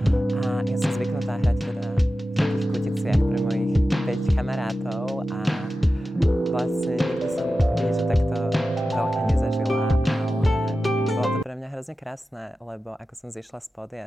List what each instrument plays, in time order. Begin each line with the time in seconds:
0.01 tine electric piano A2 G3
0.06 tine electric piano C4, kick, closed hi-hat
0.10 tine electric piano D4 B4
0.30 closed hi-hat
0.43 closed hi-hat
0.67 closed hi-hat
0.82 snare, closed hi-hat
1.04 closed hi-hat
1.21 closed hi-hat
1.44 kick, closed hi-hat
1.61 snare, closed hi-hat
1.83 closed hi-hat
1.98 kick, closed hi-hat
2.19 closed hi-hat
2.35 tine electric piano A2 G3 C4, snare, closed hi-hat
2.40 tine electric piano D4 A4
2.62 closed hi-hat
2.74 closed hi-hat
2.97 closed hi-hat
3.09 tine electric piano C3 G3
3.13 tine electric piano D4, kick, closed hi-hat
3.18 tine electric piano E4 A#4
3.37 closed hi-hat
3.51 closed hi-hat
3.75 kick, closed hi-hat
3.90 snare, closed hi-hat
4.13 closed hi-hat
4.29 kick, closed hi-hat
4.53 closed hi-hat
4.70 closed hi-hat
4.92 closed hi-hat
5.08 closed hi-hat
5.28 closed hi-hat
5.45 snare, closed hi-hat
5.70 closed hi-hat
5.83 kick, closed hi-hat
6.05 closed hi-hat
6.16 tine electric piano F3 C4
6.21 tine electric piano E4 G4, kick, closed hi-hat
6.26 tine electric piano A4 B4
6.46 closed hi-hat
6.59 closed hi-hat
6.83 closed hi-hat
6.99 tine electric piano A4 C5, snare, closed hi-hat
7.21 tine electric piano B4 D5, closed hi-hat
7.38 tine electric piano C5 E5, closed hi-hat
7.60 tine electric piano D5 F5, kick, closed hi-hat
7.71 tine electric piano A2 E3
7.77 tine electric piano C4 G4, snare, closed hi-hat
7.83 tine electric piano B4
7.99 closed hi-hat
8.13 kick, closed hi-hat
8.36 closed hi-hat
8.52 tine electric piano C5 E5, snare, closed hi-hat
8.77 tine electric piano E5 G5, closed hi-hat
8.90 tine electric piano A5, closed hi-hat
9.13 tine electric piano E5 G5, closed hi-hat
9.23 tine electric piano A2 A3
9.29 ambient pad A2 E3 G3 C4 D4 A4, tine electric piano C4 D4, kick, closed hi-hat
9.33 tine electric piano G4 C5
9.53 closed hi-hat
9.66 closed hi-hat
9.70 hollow-body jazz guitar G4
9.90 kick, closed hi-hat
10.05 snare, closed hi-hat
10.28 closed hi-hat
10.43 hollow-body jazz guitar A4, kick, closed hi-hat
10.68 closed hi-hat
10.84 hollow-body jazz guitar G4, closed hi-hat
11.06 hollow-body jazz guitar A4, closed hi-hat
11.23 hollow-body jazz guitar C5, closed hi-hat